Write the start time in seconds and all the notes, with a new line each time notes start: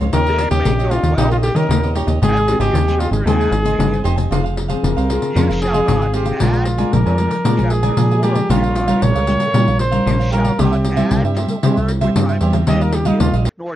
Already playing: G#2
0.00 C#2 C5 C#5 F5
0.12 D#2 D#3 A#3 C#4 D#4 G4 A#4 C#5 D#5, pandeiro
0.26 G4 C#5 D#5, pandeiro
0.38 pandeiro
0.51 D#2 A#3 C#4 G4 C#5 D#5, pandeiro
0.65 A#1 A#2, pandeiro
0.79 G4 C#5 D#5, pandeiro
0.90 A#3 C#4 D#4 F4 G4 C#5 D#5, pandeiro
1.03 D#2, pandeiro
1.17 A#1 D#3 A#3 C#4 D#4 G4 C#5 D#5, pandeiro
1.31 F4 G4 C#5 D#5, pandeiro
1.43 G4, muted cavaquinho stroke, pandeiro
1.55 D#3 A#3 C#4 G4 A#4 C#5 D#5, pandeiro
1.69 D#2 A#2, pandeiro
1.83 G4 C#5 D#5, pandeiro
1.95 A#3 C#4 D#4 G4 C#5 D#5, pandeiro
2.07 D#2 G4 C#5 D#5, pandeiro
2.22 G#1 G#3 C4 D#4 G4 G#4 C5 D#5 G#5, pandeiro
2.36 C5 D#5 G#5, pandeiro
2.48 C4 D#4 G4, muted cavaquinho stroke, pandeiro
2.59 G#1 G4 C5 D#5 G#5, pandeiro
2.74 D#2 D#3, pandeiro
2.88 C4 D#4 G4 C5 D#5 G#5, pandeiro
2.99 F4 G4 C5 D#5 G#5, pandeiro
3.11 G#1 G#4, pandeiro
3.26 D#2 G#3 C4 D#4 G4 G#4 C5 D#5 G#5, pandeiro
3.40 C5 D#5 G#5, pandeiro
3.51 G#1, muted cavaquinho stroke, pandeiro
3.65 C4 D#4 C5 D#5 G#5, pandeiro
3.79 G1 D#3, pandeiro
3.93 C5 D#5 G#5, pandeiro
4.04 F1 C4 D#4 G4 C5 D#5 G#5, pandeiro
4.16 C5 D#5 G#5, pandeiro
4.31 F1 F3 C4 F4 G#4 C5 F5, pandeiro
4.44 G#4 C5 F5, pandeiro
4.56 muted cavaquinho stroke, pandeiro
4.68 C4 F4 G#4 C5 F5, pandeiro
4.83 F1 C3 A#4, pandeiro
4.97 C2 G#4 C5 F5, pandeiro
5.08 C4 F4 G#4 C5 F5, pandeiro
5.22 pandeiro
5.35 F2 F3 C4 F4 G#4 C5 F5, pandeiro
5.49 F1 G#4 C5 F5, pandeiro
5.62 G#4, muted cavaquinho stroke, pandeiro
5.74 C4 F4 G#4 C5 F5, pandeiro
5.88 G#1, pandeiro
6.01 G#4 C5 F5, pandeiro
6.13 C4 F4 G4 G#4 C5 F5, pandeiro
6.26 G#4 C5 F5, pandeiro
6.40 A#1 A#2 G#3 D4 F4 A#4 D5 G#5, pandeiro
6.53 A#4 D5 G#5, pandeiro
6.65 muted cavaquinho stroke, pandeiro
6.78 G#3 D4 F4 A#4 D5 G#5, pandeiro
6.93 A#1 F3 A#4, pandeiro
7.06 F2 A#4 D5 G#5, pandeiro
7.18 G#3 D4 F4 A#4 D5 G#5, pandeiro
7.31 pandeiro
7.45 A#2 G#3 D4 F4 A#4 D5 G#5, pandeiro
7.58 A#1 A#4 D5 G#5, pandeiro
7.70 G#4, muted cavaquinho stroke, pandeiro
7.83 G#3 D4 F4 A#4 D5 G#5, pandeiro
7.97 A#2 F3, pandeiro
8.10 A#4 D5 G#5, pandeiro
8.22 G#3 D4 F4 G4 A#4 D5 G#5, pandeiro
8.34 D5 G#5, pandeiro
8.49 A#1 A#2 G3 C#4 F4 G4 A#4 C#5 F5, pandeiro
8.63 A#4 C#5 F5, pandeiro
8.75 muted cavaquinho stroke, pandeiro
8.87 G3 C#4 F4 A#4 C#5 F5, pandeiro
9.01 A#1 A#2 C#5, pandeiro
9.15 C#2 A#4 C#5 F5, pandeiro
9.27 G3 C#4 F4 G4 A#4 C#5 F5, pandeiro
9.40 pandeiro
9.54 A#2 G3 C#4 F4 G4 A#4 C#5 F5, pandeiro
9.68 A#1 A#4 C#5 F5, pandeiro
9.79 C5, muted cavaquinho stroke, pandeiro
9.91 G3 C#4 F4 A#4 C#5 F5, pandeiro
10.06 A#1 A#2, pandeiro
10.19 A#4 C#5 F5, pandeiro
10.31 G3 C#4 F4 G4 A#4 C#5 F5, pandeiro
10.44 A#4 C#5 F5, pandeiro
10.59 C2 C3 G3 C4 E4 G4 C5 E5, pandeiro
10.72 G4 C5 E5, pandeiro
10.84 muted cavaquinho stroke, pandeiro
10.96 G3 C4 E4 G4 C5 E5, pandeiro
11.11 C2 G3, pandeiro
11.24 G2 G4 C5 E5, pandeiro
11.36 G3 C4 E4 G4 C5 E5, pandeiro
11.48 pandeiro
11.63 C3 G3 C4 E4 G4 C5 E5, pandeiro
11.76 C2 G4 C5 E5, pandeiro
11.88 muted cavaquinho stroke, pandeiro
12.01 G3 C4 E4 G4 C5 E5, pandeiro
12.16 G2 G3, pandeiro
12.29 G4 C5 E5, pandeiro
12.41 E2 G3 C4 E4 G4 C5 E5, pandeiro
12.53 G4 C5 E5, pandeiro
12.67 D#2 D#3 G3 A#3 F4 G4 D#5 F5, pandeiro
12.81 G4 A#4 D#5 F5, pandeiro
12.93 G4, muted cavaquinho stroke, pandeiro
13.05 G3 A#3 D#4 F4 G4 D#5 F5, pandeiro
13.20 D#2 A#2 F4, pandeiro
13.33 A#1 G4 D#5 F5, pandeiro
13.45 G3 A#3 F4 G4, pandeiro